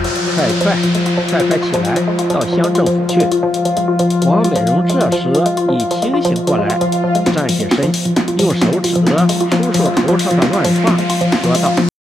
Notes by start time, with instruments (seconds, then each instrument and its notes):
0.04 synth arpeggio sound F3, synth drone F3 F4, closed hi-hat, downlifter
0.16 closed hi-hat
0.27 synth arpeggio sound F3
0.38 synth arpeggio sound G#3, closed hi-hat
0.49 synth arpeggio sound F4, closed hi-hat
0.61 synth arpeggio sound F3, closed hi-hat
0.83 synth arpeggio sound F3, closed hi-hat
0.95 synth arpeggio sound G#3, closed hi-hat
1.06 synth arpeggio sound F4, closed hi-hat
1.17 synth arpeggio sound F3
1.29 closed hi-hat
1.40 synth arpeggio sound F3, closed hi-hat
1.51 synth arpeggio sound G#3, closed hi-hat
1.62 synth arpeggio sound F4
1.74 synth arpeggio sound F3, closed hi-hat
1.85 closed hi-hat
1.96 synth arpeggio sound F3, closed hi-hat
2.08 synth arpeggio sound G#3
2.19 synth arpeggio sound F4, closed hi-hat
2.30 synth arpeggio sound F3, closed hi-hat
2.41 closed hi-hat
2.53 synth arpeggio sound F3
2.64 synth arpeggio sound G#3, closed hi-hat
2.75 synth arpeggio sound F4, closed hi-hat
2.86 synth arpeggio sound F3, closed hi-hat
3.09 synth arpeggio sound F3, closed hi-hat
3.20 synth arpeggio sound G#3, closed hi-hat
3.32 synth arpeggio sound F4, closed hi-hat
3.43 synth arpeggio sound F3
3.54 closed hi-hat
3.65 synth arpeggio sound F3, closed hi-hat
3.77 synth arpeggio sound G#3, closed hi-hat
3.88 synth arpeggio sound F4
3.99 synth arpeggio sound F3, closed hi-hat
4.10 closed hi-hat
4.22 synth arpeggio sound F3, closed hi-hat
4.33 synth arpeggio sound G#3
4.44 synth arpeggio sound F4, closed hi-hat
4.56 synth arpeggio sound F3, closed hi-hat
4.67 closed hi-hat
4.78 synth arpeggio sound F3
4.90 synth arpeggio sound G#3, closed hi-hat
5.01 synth arpeggio sound F4, closed hi-hat
5.12 synth arpeggio sound F3, closed hi-hat
5.35 synth arpeggio sound F3, closed hi-hat
5.46 synth arpeggio sound G#3, closed hi-hat
5.57 synth arpeggio sound F4, closed hi-hat
5.68 synth arpeggio sound F3
5.80 closed hi-hat
5.91 synth arpeggio sound F3, closed hi-hat
6.02 synth arpeggio sound G#3, closed hi-hat
6.14 synth arpeggio sound F4
6.25 synth arpeggio sound F3, closed hi-hat
6.36 closed hi-hat, swell
6.47 synth arpeggio sound F3, closed hi-hat
6.59 synth arpeggio sound G#3
6.70 synth arpeggio sound F4, closed hi-hat
6.81 synth arpeggio sound F3, closed hi-hat
6.92 closed hi-hat
7.04 synth arpeggio sound F3
7.15 synth arpeggio sound G#3, closed hi-hat
7.26 synth arpeggio sound F3, synth drone F3 F4, snare, closed hi-hat, riser
7.37 closed hi-hat
7.49 synth arpeggio sound F3, closed hi-hat, open hi-hat
7.60 synth arpeggio sound G#3, closed hi-hat
7.71 synth arpeggio sound F4, snare, closed hi-hat, open hi-hat
7.83 synth arpeggio sound F3, closed hi-hat
7.94 closed hi-hat, open hi-hat
8.05 synth arpeggio sound F3, closed hi-hat
8.16 synth arpeggio sound G#3, snare, closed hi-hat
8.28 synth arpeggio sound F4, closed hi-hat
8.39 synth arpeggio sound F3, closed hi-hat, open hi-hat
8.50 snare, closed hi-hat
8.61 synth arpeggio sound F3, snare, closed hi-hat
8.73 synth arpeggio sound G#3, closed hi-hat
8.84 synth arpeggio sound F4, closed hi-hat, open hi-hat
8.95 synth arpeggio sound F3, closed hi-hat
9.07 snare, closed hi-hat
9.18 synth arpeggio sound F3, closed hi-hat
9.29 synth arpeggio sound G#3, closed hi-hat, open hi-hat
9.40 synth arpeggio sound F4, closed hi-hat
9.52 synth arpeggio sound F3, snare, closed hi-hat
9.63 closed hi-hat
9.74 synth arpeggio sound F3, closed hi-hat, open hi-hat
9.86 synth arpeggio sound G#3, closed hi-hat
9.97 synth arpeggio sound F4, snare, closed hi-hat
10.08 synth arpeggio sound F3, closed hi-hat
10.19 closed hi-hat, open hi-hat
10.31 synth arpeggio sound F3, closed hi-hat
10.42 synth arpeggio sound G#3, snare, closed hi-hat
10.53 synth arpeggio sound F4, snare, closed hi-hat
10.65 synth arpeggio sound F3, snare, closed hi-hat, open hi-hat
10.76 snare, closed hi-hat
10.87 synth arpeggio sound F3, snare, closed hi-hat
10.98 synth arpeggio sound G#3, closed hi-hat
11.10 synth arpeggio sound F4, closed hi-hat, open hi-hat
11.21 synth arpeggio sound F3, closed hi-hat
11.32 snare, closed hi-hat, open hi-hat
11.43 synth arpeggio sound F3, closed hi-hat
11.55 synth arpeggio sound G#3, closed hi-hat, open hi-hat
11.66 synth arpeggio sound F4, closed hi-hat
11.77 synth arpeggio sound F3, snare, closed hi-hat